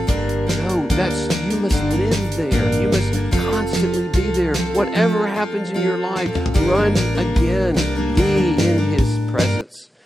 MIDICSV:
0, 0, Header, 1, 4, 480
1, 0, Start_track
1, 0, Key_signature, -2, "minor"
1, 0, Tempo, 404313
1, 103, Time_signature, 4, 2, 24, 8
1, 11408, End_track
2, 0, Start_track
2, 0, Title_t, "Steel-string acoustic guitar"
2, 0, Program_c, 0, 25
2, 82, Note_on_c, 0, 43, 74
2, 88, Note_on_c, 0, 50, 74
2, 93, Note_on_c, 0, 55, 81
2, 99, Note_on_c, 0, 58, 76
2, 105, Note_on_c, 0, 70, 87
2, 109, Note_on_c, 0, 62, 84
2, 538, Note_off_c, 0, 55, 0
2, 553, Note_on_c, 0, 55, 56
2, 554, Note_off_c, 0, 58, 0
2, 568, Note_on_c, 0, 58, 60
2, 569, Note_off_c, 0, 62, 0
2, 574, Note_off_c, 0, 43, 0
2, 576, Note_off_c, 0, 50, 0
2, 581, Note_off_c, 0, 70, 0
2, 583, Note_on_c, 0, 62, 65
2, 595, Note_on_c, 0, 70, 59
2, 1049, Note_off_c, 0, 55, 0
2, 1057, Note_off_c, 0, 58, 0
2, 1062, Note_on_c, 0, 43, 66
2, 1064, Note_off_c, 0, 62, 0
2, 1066, Note_on_c, 0, 50, 68
2, 1068, Note_off_c, 0, 70, 0
2, 1069, Note_on_c, 0, 55, 74
2, 1080, Note_on_c, 0, 58, 74
2, 1082, Note_on_c, 0, 62, 85
2, 1082, Note_on_c, 0, 70, 74
2, 1518, Note_off_c, 0, 55, 0
2, 1528, Note_off_c, 0, 58, 0
2, 1533, Note_on_c, 0, 55, 64
2, 1543, Note_on_c, 0, 58, 61
2, 1544, Note_off_c, 0, 43, 0
2, 1546, Note_off_c, 0, 50, 0
2, 1547, Note_off_c, 0, 62, 0
2, 1554, Note_off_c, 0, 70, 0
2, 1561, Note_on_c, 0, 62, 62
2, 1566, Note_on_c, 0, 70, 73
2, 1768, Note_off_c, 0, 70, 0
2, 1779, Note_off_c, 0, 55, 0
2, 1782, Note_off_c, 0, 62, 0
2, 1782, Note_on_c, 0, 70, 52
2, 1784, Note_off_c, 0, 58, 0
2, 1796, Note_on_c, 0, 62, 44
2, 1809, Note_on_c, 0, 58, 46
2, 1821, Note_on_c, 0, 55, 43
2, 2024, Note_off_c, 0, 70, 0
2, 2031, Note_off_c, 0, 62, 0
2, 2036, Note_off_c, 0, 55, 0
2, 2037, Note_off_c, 0, 58, 0
2, 2038, Note_on_c, 0, 43, 77
2, 2041, Note_on_c, 0, 50, 89
2, 2050, Note_on_c, 0, 55, 72
2, 2054, Note_on_c, 0, 58, 77
2, 2060, Note_on_c, 0, 62, 79
2, 2063, Note_on_c, 0, 70, 80
2, 2264, Note_off_c, 0, 70, 0
2, 2273, Note_off_c, 0, 43, 0
2, 2274, Note_off_c, 0, 50, 0
2, 2275, Note_off_c, 0, 62, 0
2, 2278, Note_off_c, 0, 55, 0
2, 2278, Note_on_c, 0, 70, 50
2, 2280, Note_off_c, 0, 58, 0
2, 2289, Note_on_c, 0, 62, 48
2, 2300, Note_on_c, 0, 58, 43
2, 2314, Note_on_c, 0, 55, 38
2, 2496, Note_off_c, 0, 55, 0
2, 2510, Note_off_c, 0, 58, 0
2, 2511, Note_on_c, 0, 55, 60
2, 2512, Note_off_c, 0, 70, 0
2, 2518, Note_off_c, 0, 62, 0
2, 2524, Note_on_c, 0, 58, 58
2, 2542, Note_on_c, 0, 62, 59
2, 2548, Note_on_c, 0, 70, 62
2, 2978, Note_on_c, 0, 43, 75
2, 2980, Note_off_c, 0, 55, 0
2, 2987, Note_off_c, 0, 58, 0
2, 2989, Note_off_c, 0, 62, 0
2, 2989, Note_on_c, 0, 50, 68
2, 2994, Note_on_c, 0, 55, 63
2, 2997, Note_off_c, 0, 70, 0
2, 3002, Note_on_c, 0, 58, 84
2, 3003, Note_on_c, 0, 62, 82
2, 3012, Note_on_c, 0, 70, 81
2, 3451, Note_off_c, 0, 55, 0
2, 3463, Note_off_c, 0, 43, 0
2, 3465, Note_on_c, 0, 55, 65
2, 3466, Note_off_c, 0, 58, 0
2, 3468, Note_off_c, 0, 50, 0
2, 3476, Note_off_c, 0, 62, 0
2, 3480, Note_off_c, 0, 70, 0
2, 3480, Note_on_c, 0, 58, 63
2, 3497, Note_on_c, 0, 62, 58
2, 3501, Note_on_c, 0, 70, 67
2, 3685, Note_off_c, 0, 70, 0
2, 3699, Note_off_c, 0, 62, 0
2, 3699, Note_on_c, 0, 70, 53
2, 3706, Note_off_c, 0, 55, 0
2, 3713, Note_on_c, 0, 62, 54
2, 3714, Note_off_c, 0, 58, 0
2, 3726, Note_on_c, 0, 58, 45
2, 3731, Note_on_c, 0, 55, 41
2, 3928, Note_off_c, 0, 55, 0
2, 3932, Note_on_c, 0, 53, 85
2, 3936, Note_off_c, 0, 58, 0
2, 3940, Note_on_c, 0, 60, 77
2, 3943, Note_off_c, 0, 62, 0
2, 3944, Note_off_c, 0, 70, 0
2, 3947, Note_on_c, 0, 65, 94
2, 3960, Note_on_c, 0, 69, 92
2, 4150, Note_off_c, 0, 69, 0
2, 4164, Note_on_c, 0, 69, 53
2, 4166, Note_off_c, 0, 65, 0
2, 4180, Note_off_c, 0, 53, 0
2, 4180, Note_on_c, 0, 65, 44
2, 4184, Note_off_c, 0, 60, 0
2, 4202, Note_on_c, 0, 60, 41
2, 4414, Note_on_c, 0, 53, 63
2, 4416, Note_off_c, 0, 69, 0
2, 4420, Note_off_c, 0, 60, 0
2, 4424, Note_off_c, 0, 65, 0
2, 4434, Note_on_c, 0, 60, 54
2, 4451, Note_on_c, 0, 65, 60
2, 4452, Note_on_c, 0, 69, 61
2, 4898, Note_off_c, 0, 53, 0
2, 4908, Note_off_c, 0, 60, 0
2, 4911, Note_off_c, 0, 65, 0
2, 4912, Note_on_c, 0, 53, 70
2, 4920, Note_off_c, 0, 69, 0
2, 4922, Note_on_c, 0, 60, 69
2, 4926, Note_on_c, 0, 65, 73
2, 4938, Note_on_c, 0, 69, 67
2, 5381, Note_off_c, 0, 53, 0
2, 5395, Note_off_c, 0, 60, 0
2, 5396, Note_on_c, 0, 53, 61
2, 5397, Note_off_c, 0, 65, 0
2, 5403, Note_off_c, 0, 69, 0
2, 5412, Note_on_c, 0, 60, 60
2, 5426, Note_on_c, 0, 65, 65
2, 5440, Note_on_c, 0, 69, 65
2, 5622, Note_off_c, 0, 69, 0
2, 5632, Note_off_c, 0, 53, 0
2, 5636, Note_on_c, 0, 69, 57
2, 5640, Note_off_c, 0, 60, 0
2, 5643, Note_off_c, 0, 65, 0
2, 5657, Note_on_c, 0, 65, 44
2, 5681, Note_on_c, 0, 60, 45
2, 5868, Note_off_c, 0, 60, 0
2, 5872, Note_off_c, 0, 69, 0
2, 5873, Note_off_c, 0, 65, 0
2, 5873, Note_on_c, 0, 53, 74
2, 5883, Note_on_c, 0, 60, 83
2, 5888, Note_on_c, 0, 65, 81
2, 5901, Note_on_c, 0, 69, 81
2, 6329, Note_off_c, 0, 53, 0
2, 6343, Note_on_c, 0, 53, 55
2, 6349, Note_off_c, 0, 60, 0
2, 6349, Note_off_c, 0, 65, 0
2, 6363, Note_on_c, 0, 60, 63
2, 6363, Note_on_c, 0, 65, 63
2, 6365, Note_off_c, 0, 69, 0
2, 6379, Note_on_c, 0, 69, 55
2, 6803, Note_off_c, 0, 53, 0
2, 6817, Note_off_c, 0, 60, 0
2, 6818, Note_on_c, 0, 53, 78
2, 6823, Note_off_c, 0, 65, 0
2, 6832, Note_off_c, 0, 69, 0
2, 6832, Note_on_c, 0, 60, 69
2, 6837, Note_on_c, 0, 65, 78
2, 6846, Note_on_c, 0, 69, 75
2, 7296, Note_off_c, 0, 53, 0
2, 7309, Note_off_c, 0, 60, 0
2, 7310, Note_on_c, 0, 53, 61
2, 7312, Note_off_c, 0, 65, 0
2, 7317, Note_off_c, 0, 69, 0
2, 7323, Note_on_c, 0, 60, 70
2, 7328, Note_on_c, 0, 65, 59
2, 7343, Note_on_c, 0, 69, 59
2, 7512, Note_off_c, 0, 69, 0
2, 7527, Note_on_c, 0, 69, 48
2, 7541, Note_off_c, 0, 65, 0
2, 7548, Note_off_c, 0, 60, 0
2, 7549, Note_off_c, 0, 53, 0
2, 7555, Note_on_c, 0, 65, 49
2, 7562, Note_on_c, 0, 60, 44
2, 7764, Note_on_c, 0, 43, 80
2, 7768, Note_on_c, 0, 50, 91
2, 7771, Note_on_c, 0, 55, 89
2, 7777, Note_off_c, 0, 69, 0
2, 7779, Note_off_c, 0, 60, 0
2, 7783, Note_on_c, 0, 58, 88
2, 7787, Note_off_c, 0, 65, 0
2, 7788, Note_on_c, 0, 70, 90
2, 7792, Note_on_c, 0, 62, 85
2, 7996, Note_off_c, 0, 70, 0
2, 8011, Note_on_c, 0, 70, 57
2, 8014, Note_off_c, 0, 62, 0
2, 8015, Note_off_c, 0, 43, 0
2, 8017, Note_off_c, 0, 50, 0
2, 8019, Note_off_c, 0, 55, 0
2, 8025, Note_off_c, 0, 58, 0
2, 8028, Note_on_c, 0, 62, 52
2, 8047, Note_on_c, 0, 58, 49
2, 8051, Note_on_c, 0, 55, 49
2, 8231, Note_off_c, 0, 55, 0
2, 8246, Note_on_c, 0, 55, 57
2, 8247, Note_off_c, 0, 58, 0
2, 8249, Note_off_c, 0, 62, 0
2, 8258, Note_off_c, 0, 70, 0
2, 8262, Note_on_c, 0, 58, 70
2, 8263, Note_on_c, 0, 62, 64
2, 8281, Note_on_c, 0, 70, 65
2, 8473, Note_off_c, 0, 70, 0
2, 8477, Note_off_c, 0, 62, 0
2, 8487, Note_on_c, 0, 70, 59
2, 8491, Note_on_c, 0, 62, 52
2, 8496, Note_off_c, 0, 55, 0
2, 8496, Note_off_c, 0, 58, 0
2, 8510, Note_on_c, 0, 58, 48
2, 8520, Note_on_c, 0, 55, 52
2, 9178, Note_off_c, 0, 55, 0
2, 9193, Note_on_c, 0, 55, 62
2, 9200, Note_off_c, 0, 58, 0
2, 9204, Note_off_c, 0, 62, 0
2, 9214, Note_on_c, 0, 58, 64
2, 9215, Note_off_c, 0, 70, 0
2, 9218, Note_on_c, 0, 62, 63
2, 9236, Note_on_c, 0, 70, 65
2, 9426, Note_off_c, 0, 70, 0
2, 9440, Note_off_c, 0, 62, 0
2, 9441, Note_on_c, 0, 70, 57
2, 9448, Note_off_c, 0, 55, 0
2, 9454, Note_off_c, 0, 58, 0
2, 9455, Note_on_c, 0, 62, 57
2, 9469, Note_on_c, 0, 58, 55
2, 9481, Note_on_c, 0, 55, 48
2, 9692, Note_off_c, 0, 70, 0
2, 9697, Note_off_c, 0, 55, 0
2, 9699, Note_off_c, 0, 62, 0
2, 9699, Note_on_c, 0, 43, 84
2, 9704, Note_off_c, 0, 58, 0
2, 9707, Note_on_c, 0, 50, 82
2, 9711, Note_on_c, 0, 55, 94
2, 9717, Note_on_c, 0, 62, 94
2, 9718, Note_on_c, 0, 58, 80
2, 9721, Note_on_c, 0, 70, 92
2, 9914, Note_off_c, 0, 70, 0
2, 9925, Note_off_c, 0, 62, 0
2, 9928, Note_on_c, 0, 70, 55
2, 9933, Note_off_c, 0, 58, 0
2, 9940, Note_on_c, 0, 62, 59
2, 9941, Note_off_c, 0, 43, 0
2, 9945, Note_off_c, 0, 50, 0
2, 9945, Note_off_c, 0, 55, 0
2, 9947, Note_on_c, 0, 58, 53
2, 9959, Note_on_c, 0, 55, 44
2, 10157, Note_off_c, 0, 55, 0
2, 10171, Note_on_c, 0, 55, 59
2, 10175, Note_off_c, 0, 58, 0
2, 10176, Note_off_c, 0, 70, 0
2, 10181, Note_off_c, 0, 62, 0
2, 10190, Note_on_c, 0, 58, 61
2, 10202, Note_on_c, 0, 62, 75
2, 10205, Note_on_c, 0, 70, 68
2, 10406, Note_off_c, 0, 70, 0
2, 10414, Note_off_c, 0, 62, 0
2, 10417, Note_off_c, 0, 55, 0
2, 10421, Note_on_c, 0, 70, 65
2, 10426, Note_off_c, 0, 58, 0
2, 10428, Note_on_c, 0, 62, 60
2, 10455, Note_on_c, 0, 55, 42
2, 11119, Note_off_c, 0, 55, 0
2, 11133, Note_on_c, 0, 55, 67
2, 11141, Note_off_c, 0, 70, 0
2, 11144, Note_off_c, 0, 62, 0
2, 11149, Note_on_c, 0, 58, 63
2, 11162, Note_on_c, 0, 62, 69
2, 11174, Note_on_c, 0, 70, 73
2, 11371, Note_off_c, 0, 70, 0
2, 11377, Note_off_c, 0, 55, 0
2, 11380, Note_off_c, 0, 62, 0
2, 11385, Note_off_c, 0, 58, 0
2, 11408, End_track
3, 0, Start_track
3, 0, Title_t, "Fingered electric bass"
3, 0, Program_c, 1, 33
3, 102, Note_on_c, 1, 31, 77
3, 916, Note_off_c, 1, 31, 0
3, 1065, Note_on_c, 1, 38, 80
3, 1877, Note_off_c, 1, 38, 0
3, 2023, Note_on_c, 1, 31, 86
3, 2836, Note_off_c, 1, 31, 0
3, 2989, Note_on_c, 1, 33, 83
3, 3397, Note_off_c, 1, 33, 0
3, 3473, Note_on_c, 1, 31, 82
3, 3879, Note_off_c, 1, 31, 0
3, 3951, Note_on_c, 1, 29, 84
3, 4761, Note_off_c, 1, 29, 0
3, 4916, Note_on_c, 1, 36, 77
3, 5724, Note_off_c, 1, 36, 0
3, 7784, Note_on_c, 1, 31, 89
3, 8248, Note_off_c, 1, 31, 0
3, 8255, Note_on_c, 1, 33, 87
3, 8725, Note_off_c, 1, 33, 0
3, 8738, Note_on_c, 1, 34, 89
3, 9199, Note_off_c, 1, 34, 0
3, 9206, Note_on_c, 1, 36, 91
3, 9680, Note_off_c, 1, 36, 0
3, 9703, Note_on_c, 1, 38, 84
3, 10168, Note_off_c, 1, 38, 0
3, 10184, Note_on_c, 1, 43, 83
3, 10648, Note_off_c, 1, 43, 0
3, 10668, Note_on_c, 1, 45, 94
3, 11130, Note_off_c, 1, 45, 0
3, 11144, Note_on_c, 1, 43, 94
3, 11366, Note_off_c, 1, 43, 0
3, 11408, End_track
4, 0, Start_track
4, 0, Title_t, "Drums"
4, 102, Note_on_c, 9, 36, 104
4, 103, Note_on_c, 9, 42, 77
4, 220, Note_off_c, 9, 36, 0
4, 222, Note_off_c, 9, 42, 0
4, 347, Note_on_c, 9, 42, 59
4, 466, Note_off_c, 9, 42, 0
4, 586, Note_on_c, 9, 38, 98
4, 586, Note_on_c, 9, 42, 80
4, 704, Note_off_c, 9, 38, 0
4, 704, Note_off_c, 9, 42, 0
4, 824, Note_on_c, 9, 42, 60
4, 943, Note_off_c, 9, 42, 0
4, 1068, Note_on_c, 9, 36, 103
4, 1069, Note_on_c, 9, 42, 84
4, 1187, Note_off_c, 9, 36, 0
4, 1188, Note_off_c, 9, 42, 0
4, 1313, Note_on_c, 9, 42, 70
4, 1432, Note_off_c, 9, 42, 0
4, 1546, Note_on_c, 9, 38, 106
4, 1546, Note_on_c, 9, 42, 72
4, 1665, Note_off_c, 9, 38, 0
4, 1665, Note_off_c, 9, 42, 0
4, 1786, Note_on_c, 9, 42, 61
4, 1905, Note_off_c, 9, 42, 0
4, 2024, Note_on_c, 9, 42, 83
4, 2028, Note_on_c, 9, 36, 111
4, 2143, Note_off_c, 9, 42, 0
4, 2146, Note_off_c, 9, 36, 0
4, 2264, Note_on_c, 9, 42, 54
4, 2383, Note_off_c, 9, 42, 0
4, 2511, Note_on_c, 9, 38, 100
4, 2511, Note_on_c, 9, 42, 76
4, 2630, Note_off_c, 9, 38, 0
4, 2630, Note_off_c, 9, 42, 0
4, 2752, Note_on_c, 9, 42, 65
4, 2871, Note_off_c, 9, 42, 0
4, 2990, Note_on_c, 9, 42, 72
4, 2991, Note_on_c, 9, 36, 92
4, 3109, Note_off_c, 9, 42, 0
4, 3110, Note_off_c, 9, 36, 0
4, 3233, Note_on_c, 9, 42, 61
4, 3352, Note_off_c, 9, 42, 0
4, 3471, Note_on_c, 9, 38, 100
4, 3471, Note_on_c, 9, 42, 70
4, 3590, Note_off_c, 9, 38, 0
4, 3590, Note_off_c, 9, 42, 0
4, 3716, Note_on_c, 9, 42, 61
4, 3835, Note_off_c, 9, 42, 0
4, 3948, Note_on_c, 9, 42, 81
4, 3951, Note_on_c, 9, 36, 108
4, 4066, Note_off_c, 9, 42, 0
4, 4069, Note_off_c, 9, 36, 0
4, 4187, Note_on_c, 9, 42, 56
4, 4306, Note_off_c, 9, 42, 0
4, 4431, Note_on_c, 9, 38, 90
4, 4431, Note_on_c, 9, 42, 70
4, 4550, Note_off_c, 9, 38, 0
4, 4550, Note_off_c, 9, 42, 0
4, 4673, Note_on_c, 9, 42, 57
4, 4792, Note_off_c, 9, 42, 0
4, 4910, Note_on_c, 9, 42, 73
4, 4913, Note_on_c, 9, 36, 100
4, 5029, Note_off_c, 9, 42, 0
4, 5032, Note_off_c, 9, 36, 0
4, 5156, Note_on_c, 9, 42, 63
4, 5274, Note_off_c, 9, 42, 0
4, 5393, Note_on_c, 9, 38, 94
4, 5393, Note_on_c, 9, 42, 83
4, 5511, Note_off_c, 9, 38, 0
4, 5511, Note_off_c, 9, 42, 0
4, 5635, Note_on_c, 9, 42, 55
4, 5754, Note_off_c, 9, 42, 0
4, 7308, Note_on_c, 9, 38, 55
4, 7427, Note_off_c, 9, 38, 0
4, 7432, Note_on_c, 9, 48, 57
4, 7543, Note_on_c, 9, 45, 80
4, 7551, Note_off_c, 9, 48, 0
4, 7662, Note_off_c, 9, 45, 0
4, 7667, Note_on_c, 9, 43, 87
4, 7782, Note_on_c, 9, 46, 54
4, 7783, Note_on_c, 9, 36, 111
4, 7786, Note_off_c, 9, 43, 0
4, 7901, Note_off_c, 9, 46, 0
4, 7902, Note_off_c, 9, 36, 0
4, 8256, Note_on_c, 9, 38, 107
4, 8256, Note_on_c, 9, 46, 48
4, 8375, Note_off_c, 9, 38, 0
4, 8375, Note_off_c, 9, 46, 0
4, 8738, Note_on_c, 9, 46, 51
4, 8741, Note_on_c, 9, 36, 104
4, 8857, Note_off_c, 9, 46, 0
4, 8859, Note_off_c, 9, 36, 0
4, 9222, Note_on_c, 9, 38, 116
4, 9222, Note_on_c, 9, 46, 48
4, 9341, Note_off_c, 9, 38, 0
4, 9341, Note_off_c, 9, 46, 0
4, 9702, Note_on_c, 9, 46, 58
4, 9703, Note_on_c, 9, 36, 117
4, 9821, Note_off_c, 9, 46, 0
4, 9822, Note_off_c, 9, 36, 0
4, 10191, Note_on_c, 9, 38, 107
4, 10191, Note_on_c, 9, 46, 57
4, 10309, Note_off_c, 9, 38, 0
4, 10309, Note_off_c, 9, 46, 0
4, 10666, Note_on_c, 9, 46, 47
4, 10667, Note_on_c, 9, 36, 111
4, 10785, Note_off_c, 9, 46, 0
4, 10786, Note_off_c, 9, 36, 0
4, 11147, Note_on_c, 9, 38, 105
4, 11147, Note_on_c, 9, 46, 46
4, 11266, Note_off_c, 9, 38, 0
4, 11266, Note_off_c, 9, 46, 0
4, 11408, End_track
0, 0, End_of_file